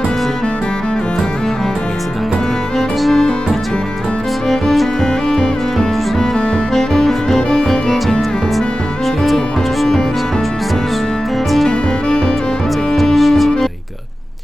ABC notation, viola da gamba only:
X:1
M:6/8
L:1/16
Q:3/8=105
K:Ddor
V:1 name="Viola da gamba"
B,4 A,2 G,2 A,2 F,2 | G,2 A,2 G,2 F,4 A,2 | B,4 C2 D4 B,2 | A,2 G,4 A,2 C2 C2 |
D2 B,2 C2 D2 C2 B,2 | A,3 G, B,2 A,4 C2 | D2 B,2 C2 D2 C2 B,2 | A,3 G, A,2 B,4 C2 |
D2 B,2 C2 D2 C2 B,2 | A,3 G, B,2 A,4 C2 | D2 B,/2 A,/2 B, C2 D2 C2 C2 | D8- D2 C2 |]